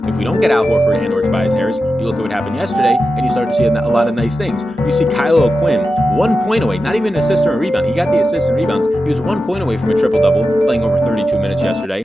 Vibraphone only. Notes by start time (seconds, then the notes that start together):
0.33 A4
0.63 D5
0.93 A#4
1.24 C5
2.72 G5
2.89 F#5
3.47 D5
4.78 B4
5.37 D5
5.85 F#5
7.15 D5
7.63 C5
8.05 D5
8.35 C5
8.66 A4
9.86 A4
10.14 D5
10.44 A4
10.61 D5
11.63 E5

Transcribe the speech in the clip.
If we don't get Al Horford and or Tobias Harris, you look at what happened yesterday and you start to see a, lot of nice things. You see Kyle O'Quinn, one point away, not even an assist or a rebound. He got the assist and rebounds. He was one point away from a triple double, playing over 32 minutes yesterday.